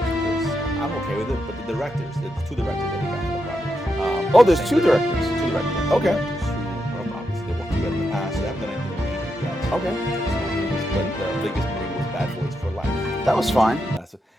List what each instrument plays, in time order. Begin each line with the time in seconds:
Already playing: string section A#3 D4 A#4 D5
0.01 double bass section G1, french horn section E4, viola section E4, cello section E4, violin section G4 E5, flute E5, trumpet E5, taiko
0.23 violin section A#4
0.44 french horn section D4, viola section D4, cello section D4, violin section G4 D5, flute D5, trumpet D5, taiko mid
0.66 violin section A#4, taiko
0.87 french horn section C4, viola section C4, cello section C4, violin section G4 C5, trumpet C5, flute C5
1.09 violin section A#4, taiko mid
1.30 double bass section A#1, french horn section A#3, viola section A#3, cello section A#3, flute A#4, trumpet A#4, violin section A#4 F5, taiko
1.53 violin section D5
1.73 violin section F5, taiko mid
1.95 violin section D5, taiko mid
2.16 violin section F5, taiko mid
2.37 violin section D5, taiko low
2.57 double bass section G1, timpani G2, string section A#3 D4 A#4 D5, french horn section G4, viola section G4, cello section G4, violin section A#4 G5, flute G5, trumpet G5, taiko
2.81 violin section D5
2.99 french horn section F4, viola section F4, cello section F4, violin section A#4 F5, trumpet F5, flute F5, taiko mid
3.23 violin section D5, taiko
3.43 viola section E4, french horn section E4, cello section E4, violin section A#4 E5, flute E5, trumpet E5
3.65 violin section D5, taiko mid
3.76 viola section D4, cello section D4, french horn section D4, flute D5, trumpet D5, violin section D5
3.85 double bass section A#1, french horn section G4, viola section G4, cello section G4, violin section F5 G5, flute G5, trumpet G5, taiko
4.09 violin section D5
4.27 french horn section F4, viola section F4, cello section F4, flute F5, trumpet F5, violin section F5, taiko mid
4.50 violin section D5, taiko
4.69 french horn section F4, viola section F4, cello section F4, flute F5, trumpet F5, violin section F5
4.93 violin section D5, taiko mid
5.13 double bass section G1, timpani G2, viola section E4, french horn section E4, cello section E4, violin section A#4 E5, flute E5, trumpet E5, taiko
5.36 violin section D5
5.55 french horn section D4, cello section D4, viola section D4, violin section A#4 D5, trumpet D5, flute D5, taiko mid
5.77 violin section D5, taiko
5.98 french horn section D4, cello section D4, viola section D4, violin section A#4 D5, trumpet D5, flute D5
6.20 violin section D5, taiko mid
6.41 double bass section A#1, french horn section A#3, viola section A#3, cello section A#3, string section F4, violin section A#4 F5, trumpet A#4, flute A#4, taiko
6.64 violin section D5
6.85 violin section F5, taiko mid
7.05 violin section D5, taiko high
7.27 viola section A#3, french horn section F4, violin section F5, flute F5, taiko low-mid
7.50 violin section D5, taiko low
7.69 double bass section G1, timpani G2, cello section G2, viola section G3, string section A#3 D4 A#4 D5, french horn section E4, violin section A#4 D5 E5, flute E5, taiko
7.92 double bass section G1, cello section G2, violin section A4, taiko rim
8.13 double bass section G1, cello section G2, viola section G3, french horn section D4, violin section A#4 D5, flute D5, taiko mid
8.34 double bass section G1, cello section G2, violin section A#4, taiko
8.55 double bass section G1, cello section G2, viola section E3, french horn section C4, violin section A4 C5, flute C5
8.76 double bass section G1, cello section G2, violin section A#4, taiko mid
8.88 viola section D3, french horn section A#3, violin section A#4, flute A#4
8.97 double bass section A#1, cello section A#2, viola section F3, french horn section D4, violin section A#4 D5, flute D5, taiko
9.20 double bass section A#1, cello section A#2, violin section A4
9.41 double bass section A#1, cello section A#2, viola section E3, french horn section C4, violin section A#4 C5, flute C5, taiko mid
9.62 double bass section A#1, cello section A#2, violin section A#4, taiko
9.83 double bass section A#1, cello section A#2, viola section A#3, french horn section F4, violin section A4 F5, flute F5
10.05 double bass section A#1, cello section A#2, violin section A#4, taiko mid
10.26 double bass section G1, timpani G2, cello section G2, viola section G3, french horn section E4, violin section A#4 D5 E5, flute E5, taiko
10.48 double bass section G1, cello section G2, violin section A4, taiko rim
10.68 double bass section G1, cello section G2, viola section G3, french horn section D4, violin section A#4 D5, flute D5, taiko mid
10.91 double bass section G1, cello section G2, violin section A#4, taiko
11.12 double bass section G1, cello section G2, viola section E3, french horn section C4, violin section A4 C5, flute C5
11.34 double bass section G1, cello section G2, violin section A#4, taiko mid
11.54 double bass section A#1, cello section A#2, viola section D3, french horn section A#3, violin section A#4, flute A#4, taiko
11.77 double bass section A#1, cello section A#2, violin section A4, taiko rim
11.97 double bass section A#1, cello section A#2, violin section A#4, taiko mid
12.19 double bass section A#1, cello section A#2, violin section A#4, taiko mid
12.41 double bass section A#1, cello section A#2, violin section A4, taiko mid
12.62 double bass section A#1, cello section A#2, violin section A#4, taiko low
12.83 double bass section G1, timpani G2, cello section G2, string section G3 D4 D5 A#5, viola section A#3, french horn section G4, violin section A#4 D5 G5, flute G5, taiko
13.05 double bass section G1, cello section G2, violin section A4, taiko rim
13.25 double bass section G1, cello section G2, viola section A3, french horn section F4, violin section A#4 F5, flute F5, taiko mid
13.47 double bass section G1, cello section G2, violin section A#4, taiko
13.68 double bass section G1, cello section G2, viola section G3, french horn section E4, violin section A4 E5, flute E5
13.90 double bass section G1, cello section G2, violin section A#4, taiko mid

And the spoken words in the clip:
this because I'm okay with it. But the directors, the, the two directors that they got for the project. Um, Oh, were the there's two direct- directors. Two directors, yeah, Okay. co-directors who obviously they worked together in the past. They haven't done anything major yet. Okay, A couple small things, but the biggest movie was Bad Boys for Life. that was fine. The last,